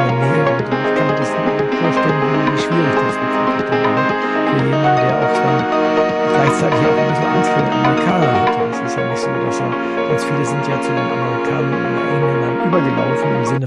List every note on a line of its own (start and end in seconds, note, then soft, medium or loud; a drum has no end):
0.00 0.56 C#3 medium
0.00 0.55 F3 medium
0.00 0.56 A#3 medium
0.00 0.62 A#3 medium
0.00 0.22 C#4 medium
0.00 0.34 F4 medium
0.00 0.56 F4 medium
0.00 0.10 A#4 medium
0.00 0.62 C#5 medium
0.09 0.17 A#4 medium
0.09 0.21 F5 medium
0.09 kick medium
0.22 0.29 C#4 medium
0.34 0.53 A#2 medium
0.34 0.46 F4 medium
0.34 0.42 A#4 medium
0.47 0.59 C#4 medium
0.47 0.54 C#5 medium
0.58 4.55 C3 medium
0.58 4.55 D#3 medium
0.58 4.55 G#3 medium
0.58 0.71 G#3 medium
0.58 4.55 D#4 medium
0.58 kick loud
0.71 0.79 C4 medium
0.71 0.80 G#4 medium
0.84 1.03 G#1 medium
0.84 0.96 D#4 medium
0.84 0.89 G#4 medium
0.97 1.09 C5 medium
1.09 1.16 G#4 medium
1.09 1.21 D#5 medium
1.09 kick medium
1.21 1.31 G#1 medium
1.21 1.29 C4 medium
1.21 1.34 C6 medium
1.34 1.53 G#1 medium
1.34 1.46 D#4 medium
1.46 1.58 C4 medium
1.46 1.55 G#4 medium
1.59 1.71 G#3 medium
1.59 1.64 G#4 medium
1.59 kick medium
1.72 1.79 C4 medium
1.84 2.03 F#1 medium
1.84 1.96 D#4 medium
1.84 1.96 D#5 medium
1.97 2.09 C5 medium
1.97 2.09 C6 medium
2.09 2.16 G#4 medium
2.09 kick medium
2.22 2.29 C4 medium
2.22 2.30 G#4 medium
2.34 2.53 G#1 loud
2.34 2.46 D#4 medium
2.34 2.39 G#4 medium
2.46 2.59 C4 medium
2.46 low woodblock medium
2.59 2.71 G#3 medium
2.59 2.71 D#5 medium
2.59 kick medium
2.72 2.79 C4 medium
2.72 2.83 C6 medium
2.84 3.03 G#1 loud
2.84 2.96 D#4 medium
2.97 3.04 G#4 medium
2.97 3.09 C5 medium
3.09 3.16 G#4 medium
3.09 3.14 G#4 medium
3.09 kick medium
3.22 3.31 G#1 medium
3.22 3.29 C4 medium
3.35 3.53 G#1 medium
3.35 3.46 D#4 medium
3.35 3.46 D#5 medium
3.47 3.59 C4 medium
3.47 3.58 C6 medium
3.59 3.71 G#3 medium
3.59 kick medium
3.72 3.79 C4 medium
3.72 3.80 G#4 medium
3.84 4.03 F#1 medium
3.84 3.96 D#4 medium
3.84 3.89 G#4 medium
3.84 low woodblock medium
3.97 4.09 C5 loud
4.09 4.17 G#4 medium
4.09 4.21 D#5 medium
4.09 kick medium
4.22 4.29 C4 medium
4.22 4.33 C6 medium
4.34 4.53 G#1 medium
4.34 4.47 D#4 medium
4.47 4.59 C4 medium
4.47 4.54 G#4 medium
4.59 8.55 D#3 medium
4.59 8.55 F#3 medium
4.59 8.55 A#3 medium
4.59 4.72 A#3 medium
4.59 8.55 F#4 medium
4.59 4.64 A#4 medium
4.59 kick medium
4.73 4.79 D#4 medium
4.84 5.03 F#1 medium
4.84 4.97 F#4 medium
4.84 4.96 F#5 medium
4.97 5.09 D#5 medium
4.97 5.08 D#6 medium
5.09 5.17 A#4 medium
5.09 kick medium
5.22 5.31 F#1 medium
5.22 5.29 D#4 medium
5.22 5.30 A#4 medium
5.34 5.53 F#1 loud
5.34 5.47 F#4 medium
5.34 5.39 A#4 medium
5.47 5.59 D#4 medium
5.59 5.71 A#3 medium
5.59 5.71 F#5 medium
5.59 kick medium
5.72 5.79 D#4 loud
5.72 5.84 D#6 medium
5.85 6.03 F#1 medium
5.85 5.96 F#4 medium
5.97 6.05 A#4 medium
5.97 6.09 D#5 loud
6.09 6.17 A#4 medium
6.09 6.14 A#4 medium
6.09 kick medium
6.22 6.29 D#4 medium
6.34 6.53 F#1 loud
6.34 6.46 F#4 medium
6.34 6.46 F#5 medium
6.47 6.59 D#4 medium
6.47 6.59 D#6 medium
6.47 low woodblock medium
6.59 6.71 A#3 medium
6.59 kick loud
6.72 6.79 D#4 loud
6.72 6.80 A#4 medium
6.72 low woodblock medium
6.84 7.03 F#1 medium
6.84 6.96 F#4 medium
6.84 6.89 A#4 medium
6.97 7.09 D#5 medium
7.09 7.17 A#4 medium
7.09 7.21 F#5 medium
7.09 kick medium
7.22 7.31 F#1 medium
7.22 7.29 D#4 medium
7.22 7.33 D#6 medium
7.35 7.53 F#1 medium
7.35 7.46 F#4 medium
7.47 7.59 D#4 medium
7.47 7.55 A#4 medium
7.59 7.72 A#3 medium
7.59 7.64 A#4 medium
7.59 kick loud
7.72 7.79 D#4 medium
7.84 8.03 F#1 medium
7.84 7.91 D#4 medium
7.84 7.96 F#5 medium
7.84 low woodblock medium
7.97 8.09 A#3 medium
7.97 8.09 D#6 medium
8.09 8.16 F#5 medium
8.09 kick medium
8.22 8.33 F#4 loud
8.22 8.30 A#4 medium
8.34 8.53 F#1 loud
8.34 8.41 F#4 medium
8.34 8.39 A#4 medium
8.47 8.58 A#3 loud
8.47 low woodblock medium
8.59 13.59 A#1 medium
8.59 13.59 C#3 medium
8.59 13.59 F3 medium
8.59 13.59 A#3 medium
8.59 8.71 A#3 medium
8.59 12.55 F4 medium
8.59 8.64 A#4 medium
8.72 8.79 C#4 medium
8.85 8.97 F4 medium
8.85 8.96 F5 medium
8.98 9.09 C#5 medium
8.98 9.09 C#6 medium
9.10 9.17 A#4 medium
9.23 9.30 C#4 medium
9.23 9.30 A#4 medium
9.35 9.47 F4 medium
9.35 9.39 A#4 medium
9.47 9.59 C#4 medium
9.60 9.71 A#3 medium
9.60 9.71 F5 medium
9.72 9.79 C#4 medium
9.72 9.84 C#6 medium
9.84 9.96 F4 medium
9.97 10.05 A#4 medium
9.97 10.09 C#5 medium
10.10 10.17 A#4 medium
10.10 10.14 A#4 medium
10.22 10.29 C#4 medium
10.34 10.46 F4 medium
10.34 10.46 F5 medium
10.47 10.59 C#4 medium
10.47 10.59 C#6 medium
10.59 10.71 A#3 medium
10.71 10.79 C#4 medium
10.71 10.80 A#4 medium
10.84 10.96 F4 medium
10.84 10.89 A#4 medium
10.97 11.09 C#5 medium
11.09 11.17 A#4 medium
11.09 11.21 F5 medium
11.22 11.29 C#4 medium
11.22 11.33 C#6 medium
11.34 11.46 F4 medium
11.47 11.59 C#4 medium
11.47 11.55 A#4 medium
11.59 11.72 A#3 medium
11.59 11.64 A#4 medium
11.72 11.79 C#4 medium
11.85 11.97 F4 medium
11.85 11.96 F5 medium
11.97 12.09 C#5 medium
11.97 12.09 C#6 medium
12.10 12.17 A#4 medium
12.22 12.30 C#4 medium
12.22 12.30 A#4 medium
12.34 12.47 F4 medium
12.34 12.39 A#4 medium
12.48 12.59 C#4 medium
12.59 12.72 A#3 medium
12.59 13.59 D#4 medium
12.59 12.71 F5 medium
12.73 12.79 C#4 medium
12.73 12.84 C#6 medium
12.85 12.97 F4 medium
12.97 13.05 A#4 medium
12.97 13.09 C#5 medium
13.09 13.17 A#4 medium
13.09 13.14 A#4 medium
13.22 13.29 C#4 medium
13.35 13.47 F4 medium
13.35 13.46 F5 medium
13.47 13.59 C#4 medium
13.47 13.58 C#6 medium